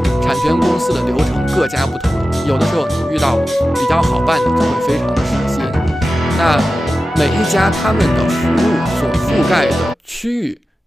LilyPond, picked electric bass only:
\new Staff \with { instrumentName = "Picked electric bass" } { \clef bass \time 7/8 \key e \mixolydian \tempo 4 = 106 b,,8 r16 e,8 r16 b,,8 b,,16 cis,8 r16 e,,16 r16 | e,,8. gis,,8 r16 e,,16 r16 e,,8 r16 e,,16 r16 e,,16 | b,,8 r16 e,8 r16 b,,8 b,,16 cis,8 r16 e,,16 r16 | e,,8. gis,,8 r16 e,,16 r16 e,,8 r16 e,,16 r16 e,,16 |
b,,8 r16 e,8 r16 b,,8 b,,16 cis,8 r16 e,,16 r16 | }